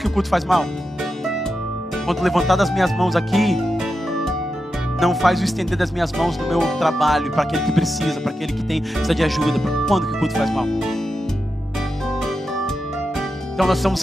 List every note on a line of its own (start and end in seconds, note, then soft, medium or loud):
0.05 0.99 D2 loud
0.05 0.51 D3 medium
0.51 0.77 D3 medium
0.51 0.62 A3 medium
0.51 0.77 A3 medium
0.51 0.78 D4 loud
0.51 0.62 F#4 medium
0.51 0.76 F#4 medium
0.51 0.62 D5 medium
0.51 0.62 F#5 medium
0.77 0.99 D4 soft
0.77 0.98 F#4 medium
0.98 1.24 D3 medium
0.98 1.09 A3 medium
0.98 1.24 A3 medium
0.98 1.24 D4 medium
0.98 1.09 F#4 medium
0.98 1.22 F#4 medium
0.98 1.09 D5 medium
0.98 1.24 F#5 medium
0.98 1.09 F#5 loud
1.24 1.46 D4 soft
1.24 1.45 F#4 medium
1.24 1.45 E5 medium
1.45 1.77 A1 medium
1.45 2.35 A2 loud
1.45 1.89 D5 medium
1.91 2.32 C#2 medium
1.91 2.17 D3 medium
1.91 2.02 A3 medium
1.91 2.17 A3 medium
1.91 2.17 D4 medium
1.91 2.03 F#4 medium
1.91 2.17 F#4 medium
1.91 2.03 D5 medium
1.91 2.03 F#5 medium
2.17 2.40 D4 soft
2.17 2.39 F#4 medium
2.17 2.38 F5 medium
2.38 2.79 B1 medium
2.38 2.64 D3 medium
2.38 2.49 A3 medium
2.38 2.64 A3 medium
2.38 2.65 D4 medium
2.38 2.49 F#4 medium
2.38 2.63 F#4 medium
2.38 2.50 D5 medium
2.38 2.64 F#5 medium
2.38 2.50 F#5 medium
2.64 2.86 D4 soft
2.64 2.85 F#4 medium
2.64 2.85 G5 medium
2.85 3.80 A1 loud
2.85 3.76 A2 loud
2.85 3.11 A5 loud
3.11 3.32 G5 medium
3.32 3.58 E3 loud
3.32 3.43 A3 medium
3.32 3.58 A3 medium
3.32 3.58 C#4 loud
3.32 3.43 E4 medium
3.32 3.58 E4 loud
3.32 3.43 C#5 medium
3.32 3.57 F#5 medium
3.32 3.43 A5 medium
3.59 3.80 C#4 medium
3.59 3.79 E4 medium
3.59 3.79 F5 loud
3.79 4.25 E3 medium
3.79 3.89 A3 medium
3.79 4.25 A3 medium
3.79 4.25 C#4 loud
3.79 3.90 E4 medium
3.79 4.25 E4 medium
3.79 3.90 C#5 loud
3.79 4.05 E5 medium
3.79 3.90 A5 medium
4.07 4.27 D5 medium
4.27 4.58 D2 loud
4.27 5.16 D3 medium
4.27 4.52 F#5 medium
4.53 4.73 A4 medium
4.73 5.14 B1 medium
4.73 5.18 B2 medium
4.73 4.83 A3 medium
4.73 4.83 F#4 medium
4.73 4.98 D5 medium
4.73 4.84 D5 medium
4.73 4.84 F#5 medium
4.99 5.19 F#5 medium
5.20 5.60 A1 medium
5.20 5.65 A2 medium
5.20 5.30 A3 medium
5.20 5.30 F#4 medium
5.20 5.30 D5 medium
5.20 5.36 F#5 medium
5.20 5.30 F#5 medium
5.67 6.61 G1 medium
5.67 6.57 G2 medium
6.13 6.59 D3 medium
6.13 6.59 G3 medium
6.13 6.24 B3 medium
6.13 6.59 B3 loud
6.13 6.24 G4 medium
6.13 6.60 G4 loud
6.13 6.24 D5 medium
6.13 6.24 G5 medium
6.39 6.83 C5 medium
6.60 6.85 D3 medium
6.60 6.86 G3 medium
6.60 6.70 B3 medium
6.60 6.86 B3 loud
6.60 6.71 G4 medium
6.60 6.85 G4 loud
6.60 6.71 D5 medium
6.60 6.71 G5 loud
6.86 7.08 B3 soft
6.86 7.07 G4 medium
6.86 7.07 D5 medium
7.07 8.01 D2 medium
7.07 7.53 D3 loud
7.07 7.33 D5 medium
7.33 7.53 F5 medium
7.53 7.79 D3 medium
7.53 7.64 A3 medium
7.53 7.79 A3 loud
7.53 7.80 D4 medium
7.53 7.64 F#4 medium
7.53 7.79 F#4 loud
7.53 7.64 D5 medium
7.53 7.98 F#5 medium
7.53 7.65 F#5 medium
7.80 8.02 D4 soft
7.80 8.00 F#4 medium
8.00 8.26 D3 loud
8.00 8.11 A3 medium
8.00 8.26 A3 medium
8.00 8.26 D4 medium
8.00 8.11 F#4 medium
8.00 8.26 F#4 medium
8.00 8.11 D5 medium
8.00 8.11 F#5 medium
8.27 8.48 D4 soft
8.27 8.47 F#4 medium
8.48 8.79 A1 medium
8.48 9.38 A2 loud
8.94 9.35 C#2 medium
8.94 9.19 D3 medium
8.94 9.05 A3 medium
8.94 9.20 A3 loud
8.94 9.20 D4 medium
8.94 9.05 F#4 medium
8.94 9.19 F#4 medium
8.94 9.05 D5 medium
8.94 9.05 F#5 medium
9.20 9.41 D4 soft
9.20 9.41 F#4 medium
9.20 9.64 C5 medium
9.41 9.81 B1 medium
9.41 9.86 D3 medium
9.41 9.51 A3 medium
9.41 9.86 A3 medium
9.41 9.87 D4 medium
9.41 9.51 F#4 medium
9.41 9.87 F#4 loud
9.41 9.52 D5 medium
9.41 9.52 F#5 medium
9.67 9.87 D5 loud
9.88 10.82 A1 medium
9.88 10.77 A2 loud
9.88 10.13 D5 medium
10.14 10.34 E5 medium
10.34 10.80 E3 medium
10.34 10.45 A3 medium
10.34 10.80 A3 loud
10.34 10.80 C#4 medium
10.34 10.45 E4 medium
10.34 10.81 E4 loud
10.34 10.45 C#5 medium
10.34 10.79 G5 loud
10.34 10.45 A5 medium
10.81 11.26 E3 medium
10.81 10.91 A3 medium
10.81 11.27 A3 medium
10.81 11.27 C#4 loud
10.81 10.92 E4 medium
10.81 11.27 E4 loud
10.81 10.92 C#5 medium
10.81 10.92 A5 medium
11.29 12.22 G1 medium
11.29 12.18 G2 medium
11.74 12.00 D3 medium
11.74 12.00 G3 medium
11.74 11.85 B3 medium
11.74 12.01 B3 loud
11.74 11.85 G4 medium
11.74 11.99 G4 medium
11.74 11.85 D5 medium
11.74 11.85 G5 loud
12.00 12.22 B3 soft
12.00 12.21 G4 medium
12.00 12.44 C5 medium
12.21 12.46 D3 medium
12.21 12.47 G3 loud
12.21 12.32 B3 medium
12.21 12.47 B3 medium
12.21 12.32 G4 medium
12.21 12.46 G4 loud
12.21 12.32 D5 medium
12.21 12.32 G5 medium
12.47 12.69 B3 soft
12.47 12.68 G4 medium
12.47 12.67 D5 medium
12.68 13.00 D2 medium
12.68 13.14 D3 loud
12.68 12.93 D5 medium
12.93 13.14 F5 medium
13.14 13.55 C#2 medium
13.14 13.40 D3 medium
13.14 13.40 G3 medium
13.14 13.25 B3 medium
13.14 13.40 B3 loud
13.14 13.25 G4 medium
13.14 13.39 G4 medium
13.14 13.26 D5 loud
13.14 13.58 G5 medium
13.14 13.26 G5 loud
13.40 13.62 B3 soft
13.40 13.61 G4 medium
13.61 13.96 B1 medium
13.61 13.87 D3 medium
13.61 13.87 G3 medium
13.61 13.72 B3 medium
13.61 13.87 B3 medium
13.61 13.72 G4 medium
13.61 13.86 G4 medium
13.61 13.72 D5 medium
13.61 13.72 G5 loud
13.87 13.96 B3 soft
13.87 13.96 G4 medium